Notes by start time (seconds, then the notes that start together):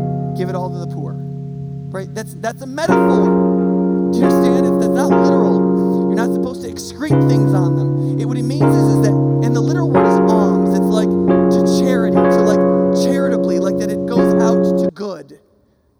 Already playing: C#3 F3 B3 G#4 F5
2.89 F#3 C#4 F4 G#4 A#4
4.22 F#3 C#4 F4 G#4 C#5
5.09 F#3 C#4 F4 G#4 A#4
7.10 C#3 C#4 D#4 F4 B4
8.61 C#3 C#4 D#4 F4 A#4
9.94 F#3 C#4 F4 G#4 A4
10.04 A#4
11.28 F#3 C#4 F4 G#4 C#5
12.15 F#3 C#4 F4 G#4 B4
12.24 C#5
14.16 F#3 C#4 F4 G#4 C#5